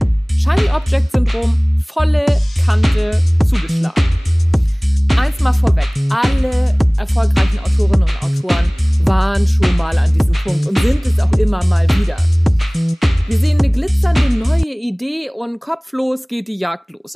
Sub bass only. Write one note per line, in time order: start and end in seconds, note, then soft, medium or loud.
0.00 0.10 D2 loud
0.29 0.67 D2 medium
0.86 1.05 D2 medium
1.43 1.80 D2 medium
1.99 2.18 D2 loud
2.56 2.93 E2 loud
3.12 3.50 E2 loud
3.69 3.88 E3 medium
3.97 4.16 E2 medium
4.26 4.63 E2 medium
4.82 5.20 C#2 loud
5.39 5.76 C#2 loud
5.96 6.14 C#3 medium
6.24 6.42 C#2 loud
6.52 6.90 C#2 medium
7.09 7.46 C#2 loud
7.65 8.03 C#2 loud
8.22 8.41 C#3 medium
8.50 8.69 C#2 loud
8.78 9.16 D2 medium
9.35 9.73 D2 loud
9.92 10.29 D2 loud
10.48 10.67 D3 medium
10.76 10.95 D2 loud
11.05 11.42 D2 medium
11.61 11.99 E2 loud
12.18 12.56 E2 loud
12.75 12.93 E3 medium
13.03 13.22 E2 medium
13.31 13.69 E2 medium
13.88 14.25 C#2 loud
14.44 14.63 C#2 loud